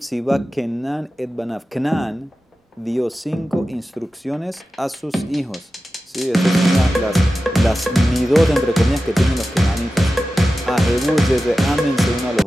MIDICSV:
0, 0, Header, 1, 2, 480
1, 0, Start_track
1, 0, Tempo, 402685
1, 366, Time_signature, 4, 2, 24, 8
1, 14808, End_track
2, 0, Start_track
2, 0, Title_t, "Drums"
2, 365, Note_on_c, 9, 36, 102
2, 365, Note_on_c, 9, 42, 75
2, 484, Note_off_c, 9, 42, 0
2, 485, Note_off_c, 9, 36, 0
2, 605, Note_on_c, 9, 42, 53
2, 724, Note_off_c, 9, 42, 0
2, 845, Note_on_c, 9, 42, 78
2, 964, Note_off_c, 9, 42, 0
2, 1085, Note_on_c, 9, 42, 49
2, 1205, Note_off_c, 9, 42, 0
2, 1325, Note_on_c, 9, 42, 77
2, 1444, Note_off_c, 9, 42, 0
2, 1565, Note_on_c, 9, 42, 47
2, 1608, Note_off_c, 9, 42, 0
2, 1608, Note_on_c, 9, 42, 64
2, 1646, Note_off_c, 9, 42, 0
2, 1646, Note_on_c, 9, 42, 76
2, 1765, Note_off_c, 9, 42, 0
2, 1805, Note_on_c, 9, 42, 74
2, 1924, Note_off_c, 9, 42, 0
2, 2045, Note_on_c, 9, 42, 53
2, 2164, Note_off_c, 9, 42, 0
2, 2285, Note_on_c, 9, 42, 76
2, 2286, Note_on_c, 9, 36, 110
2, 2404, Note_off_c, 9, 42, 0
2, 2405, Note_off_c, 9, 36, 0
2, 2525, Note_on_c, 9, 42, 51
2, 2645, Note_off_c, 9, 42, 0
2, 2765, Note_on_c, 9, 42, 75
2, 2885, Note_off_c, 9, 42, 0
2, 3006, Note_on_c, 9, 42, 50
2, 3125, Note_off_c, 9, 42, 0
2, 3245, Note_on_c, 9, 42, 72
2, 3365, Note_off_c, 9, 42, 0
2, 3486, Note_on_c, 9, 42, 44
2, 3528, Note_off_c, 9, 42, 0
2, 3528, Note_on_c, 9, 42, 59
2, 3566, Note_off_c, 9, 42, 0
2, 3566, Note_on_c, 9, 42, 78
2, 3685, Note_off_c, 9, 42, 0
2, 3726, Note_on_c, 9, 42, 70
2, 3846, Note_off_c, 9, 42, 0
2, 3966, Note_on_c, 9, 36, 59
2, 3966, Note_on_c, 9, 42, 51
2, 4085, Note_off_c, 9, 36, 0
2, 4085, Note_off_c, 9, 42, 0
2, 4206, Note_on_c, 9, 36, 120
2, 4206, Note_on_c, 9, 42, 75
2, 4325, Note_off_c, 9, 36, 0
2, 4325, Note_off_c, 9, 42, 0
2, 4446, Note_on_c, 9, 42, 50
2, 4565, Note_off_c, 9, 42, 0
2, 4687, Note_on_c, 9, 42, 70
2, 4806, Note_off_c, 9, 42, 0
2, 4927, Note_on_c, 9, 42, 49
2, 5046, Note_off_c, 9, 42, 0
2, 5166, Note_on_c, 9, 42, 71
2, 5285, Note_off_c, 9, 42, 0
2, 5406, Note_on_c, 9, 42, 45
2, 5448, Note_off_c, 9, 42, 0
2, 5448, Note_on_c, 9, 42, 60
2, 5486, Note_off_c, 9, 42, 0
2, 5486, Note_on_c, 9, 42, 72
2, 5605, Note_off_c, 9, 42, 0
2, 5646, Note_on_c, 9, 42, 72
2, 5765, Note_off_c, 9, 42, 0
2, 5886, Note_on_c, 9, 42, 52
2, 6005, Note_off_c, 9, 42, 0
2, 6125, Note_on_c, 9, 42, 74
2, 6126, Note_on_c, 9, 36, 109
2, 6244, Note_off_c, 9, 42, 0
2, 6245, Note_off_c, 9, 36, 0
2, 6365, Note_on_c, 9, 42, 47
2, 6485, Note_off_c, 9, 42, 0
2, 6605, Note_on_c, 9, 42, 69
2, 6724, Note_off_c, 9, 42, 0
2, 6845, Note_on_c, 9, 42, 48
2, 6964, Note_off_c, 9, 42, 0
2, 6971, Note_on_c, 9, 42, 32
2, 7085, Note_off_c, 9, 42, 0
2, 7085, Note_on_c, 9, 42, 70
2, 7204, Note_off_c, 9, 42, 0
2, 7325, Note_on_c, 9, 42, 43
2, 7367, Note_off_c, 9, 42, 0
2, 7367, Note_on_c, 9, 42, 58
2, 7406, Note_off_c, 9, 42, 0
2, 7406, Note_on_c, 9, 42, 69
2, 7525, Note_off_c, 9, 42, 0
2, 7566, Note_on_c, 9, 38, 55
2, 7566, Note_on_c, 9, 42, 70
2, 7685, Note_off_c, 9, 38, 0
2, 7685, Note_off_c, 9, 42, 0
2, 7691, Note_on_c, 9, 38, 58
2, 7806, Note_off_c, 9, 38, 0
2, 7806, Note_on_c, 9, 36, 61
2, 7806, Note_on_c, 9, 38, 83
2, 7806, Note_on_c, 9, 42, 48
2, 7925, Note_off_c, 9, 36, 0
2, 7925, Note_off_c, 9, 38, 0
2, 7925, Note_off_c, 9, 42, 0
2, 7931, Note_on_c, 9, 38, 78
2, 8046, Note_off_c, 9, 38, 0
2, 8046, Note_on_c, 9, 36, 96
2, 8046, Note_on_c, 9, 38, 50
2, 8046, Note_on_c, 9, 42, 82
2, 8165, Note_off_c, 9, 36, 0
2, 8165, Note_off_c, 9, 38, 0
2, 8165, Note_off_c, 9, 42, 0
2, 8286, Note_on_c, 9, 37, 79
2, 8286, Note_on_c, 9, 42, 54
2, 8405, Note_off_c, 9, 37, 0
2, 8405, Note_off_c, 9, 42, 0
2, 8526, Note_on_c, 9, 36, 95
2, 8526, Note_on_c, 9, 38, 46
2, 8526, Note_on_c, 9, 42, 81
2, 8645, Note_off_c, 9, 36, 0
2, 8645, Note_off_c, 9, 38, 0
2, 8645, Note_off_c, 9, 42, 0
2, 8766, Note_on_c, 9, 42, 55
2, 8885, Note_off_c, 9, 42, 0
2, 8891, Note_on_c, 9, 37, 58
2, 9006, Note_on_c, 9, 36, 90
2, 9006, Note_on_c, 9, 38, 49
2, 9006, Note_on_c, 9, 42, 79
2, 9011, Note_off_c, 9, 37, 0
2, 9125, Note_off_c, 9, 36, 0
2, 9125, Note_off_c, 9, 38, 0
2, 9125, Note_off_c, 9, 42, 0
2, 9245, Note_on_c, 9, 42, 50
2, 9287, Note_off_c, 9, 42, 0
2, 9287, Note_on_c, 9, 42, 64
2, 9325, Note_off_c, 9, 42, 0
2, 9325, Note_on_c, 9, 42, 77
2, 9371, Note_on_c, 9, 37, 51
2, 9444, Note_off_c, 9, 42, 0
2, 9485, Note_on_c, 9, 38, 51
2, 9485, Note_on_c, 9, 42, 77
2, 9486, Note_on_c, 9, 36, 100
2, 9490, Note_off_c, 9, 37, 0
2, 9604, Note_off_c, 9, 38, 0
2, 9604, Note_off_c, 9, 42, 0
2, 9605, Note_off_c, 9, 36, 0
2, 9725, Note_on_c, 9, 42, 58
2, 9845, Note_off_c, 9, 42, 0
2, 9965, Note_on_c, 9, 38, 54
2, 9965, Note_on_c, 9, 42, 80
2, 9966, Note_on_c, 9, 36, 96
2, 10084, Note_off_c, 9, 38, 0
2, 10084, Note_off_c, 9, 42, 0
2, 10085, Note_off_c, 9, 36, 0
2, 10205, Note_on_c, 9, 37, 79
2, 10205, Note_on_c, 9, 42, 53
2, 10325, Note_off_c, 9, 37, 0
2, 10325, Note_off_c, 9, 42, 0
2, 10445, Note_on_c, 9, 38, 52
2, 10445, Note_on_c, 9, 42, 75
2, 10446, Note_on_c, 9, 36, 98
2, 10565, Note_off_c, 9, 36, 0
2, 10565, Note_off_c, 9, 38, 0
2, 10565, Note_off_c, 9, 42, 0
2, 10686, Note_on_c, 9, 42, 53
2, 10805, Note_off_c, 9, 42, 0
2, 10925, Note_on_c, 9, 36, 96
2, 10925, Note_on_c, 9, 38, 51
2, 10925, Note_on_c, 9, 42, 80
2, 11044, Note_off_c, 9, 38, 0
2, 11044, Note_off_c, 9, 42, 0
2, 11045, Note_off_c, 9, 36, 0
2, 11165, Note_on_c, 9, 42, 48
2, 11208, Note_off_c, 9, 42, 0
2, 11208, Note_on_c, 9, 42, 66
2, 11246, Note_off_c, 9, 42, 0
2, 11246, Note_on_c, 9, 42, 77
2, 11365, Note_off_c, 9, 42, 0
2, 11405, Note_on_c, 9, 36, 97
2, 11405, Note_on_c, 9, 38, 56
2, 11405, Note_on_c, 9, 42, 74
2, 11525, Note_off_c, 9, 36, 0
2, 11525, Note_off_c, 9, 38, 0
2, 11525, Note_off_c, 9, 42, 0
2, 11645, Note_on_c, 9, 42, 55
2, 11764, Note_off_c, 9, 42, 0
2, 11886, Note_on_c, 9, 36, 97
2, 11886, Note_on_c, 9, 38, 56
2, 11886, Note_on_c, 9, 42, 79
2, 12005, Note_off_c, 9, 36, 0
2, 12005, Note_off_c, 9, 38, 0
2, 12005, Note_off_c, 9, 42, 0
2, 12126, Note_on_c, 9, 37, 72
2, 12126, Note_on_c, 9, 42, 50
2, 12245, Note_off_c, 9, 37, 0
2, 12245, Note_off_c, 9, 42, 0
2, 12366, Note_on_c, 9, 36, 98
2, 12366, Note_on_c, 9, 38, 59
2, 12366, Note_on_c, 9, 42, 76
2, 12485, Note_off_c, 9, 36, 0
2, 12485, Note_off_c, 9, 38, 0
2, 12485, Note_off_c, 9, 42, 0
2, 12606, Note_on_c, 9, 42, 51
2, 12725, Note_off_c, 9, 42, 0
2, 12732, Note_on_c, 9, 37, 55
2, 12846, Note_on_c, 9, 36, 97
2, 12846, Note_on_c, 9, 38, 60
2, 12846, Note_on_c, 9, 42, 74
2, 12851, Note_off_c, 9, 37, 0
2, 12965, Note_off_c, 9, 36, 0
2, 12965, Note_off_c, 9, 38, 0
2, 12965, Note_off_c, 9, 42, 0
2, 13086, Note_on_c, 9, 42, 46
2, 13128, Note_off_c, 9, 42, 0
2, 13128, Note_on_c, 9, 42, 61
2, 13166, Note_off_c, 9, 42, 0
2, 13166, Note_on_c, 9, 42, 76
2, 13212, Note_on_c, 9, 37, 50
2, 13285, Note_off_c, 9, 42, 0
2, 13326, Note_on_c, 9, 36, 100
2, 13326, Note_on_c, 9, 38, 63
2, 13326, Note_on_c, 9, 42, 71
2, 13331, Note_off_c, 9, 37, 0
2, 13445, Note_off_c, 9, 36, 0
2, 13445, Note_off_c, 9, 38, 0
2, 13445, Note_off_c, 9, 42, 0
2, 13566, Note_on_c, 9, 42, 52
2, 13685, Note_off_c, 9, 42, 0
2, 13805, Note_on_c, 9, 38, 67
2, 13805, Note_on_c, 9, 42, 77
2, 13806, Note_on_c, 9, 36, 94
2, 13924, Note_off_c, 9, 38, 0
2, 13924, Note_off_c, 9, 42, 0
2, 13925, Note_off_c, 9, 36, 0
2, 14046, Note_on_c, 9, 37, 77
2, 14046, Note_on_c, 9, 42, 49
2, 14165, Note_off_c, 9, 37, 0
2, 14165, Note_off_c, 9, 42, 0
2, 14285, Note_on_c, 9, 38, 65
2, 14285, Note_on_c, 9, 42, 70
2, 14286, Note_on_c, 9, 36, 100
2, 14405, Note_off_c, 9, 36, 0
2, 14405, Note_off_c, 9, 38, 0
2, 14405, Note_off_c, 9, 42, 0
2, 14526, Note_on_c, 9, 42, 49
2, 14645, Note_off_c, 9, 42, 0
2, 14765, Note_on_c, 9, 38, 67
2, 14765, Note_on_c, 9, 42, 74
2, 14766, Note_on_c, 9, 36, 96
2, 14808, Note_off_c, 9, 36, 0
2, 14808, Note_off_c, 9, 38, 0
2, 14808, Note_off_c, 9, 42, 0
2, 14808, End_track
0, 0, End_of_file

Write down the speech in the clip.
Siva Kenan et Banav. Kenan dio cinco instrucciones a sus hijos. ¿Sí? Estas son las, las, las midot, entre comillas, que tienen los kenanitas. Ajebu desde amense uno a los